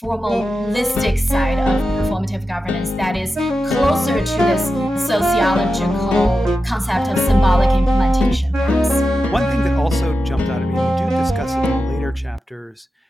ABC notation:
X:1
M:3/4
L:1/8
Q:"Swing" 1/4=174
K:Fm
V:1 name="Alto saxophone"
z B, A,2 C2 | z D C2 E2 | z6 | z E D =B, C D |
E F (3E D C D E | F D B, F, G, A, | B, F, z2 C D | C3 C3 |
z D E D3 | D3 z3 | z2 C2 C B, | C2 z4 |]
V:2 name="Tenor saxophone"
z B, A,2 C2 | z D C2 E2 | z6 | z E D =B, C D |
E F (3E D C D E | F D B, F, G, A, | B, F, z2 C D | C3 C3 |
z D E D3 | D3 z3 | z2 C2 C B, | C2 z4 |]
V:3 name="Hollow-body jazz guitar" clef=bass
z4 z [E,A,C] | z3 [E,A,C]3 | z3 [E,A,C]3 | z3 [E,A,C]3 |
z [F,A,D]3 z2 | z2 [F,A,D]3 [F,A,D] | z4 z [E,A,C]- | [E,A,C]2 z3 [A,=B,F] |
z2 [A,_CF]3 [=E,B,D] | z3 [=E,B,D]3 | [E,A,C]3 z3 | z [=E,B,D]3 z2 |]
V:4 name="Upright bass" clef=bass
F,,,4- F,,, _G,,, | F,,,4- (3F,,, A,,, _G,,, | A,,,4- A,,, z | F,,,4 F,,2 |
B,,,6 | F,,,6 | B,,,4 _G,,,2 | F,,,6 |
D,,6 | C,,6 | F,,4- F,, G,, | C,,6 |]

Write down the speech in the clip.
formalistic side of performative governance that is closer to this sociological concept of symbolic implementation perhaps. One thing that also jumped out i mean you do discuss it in later chapters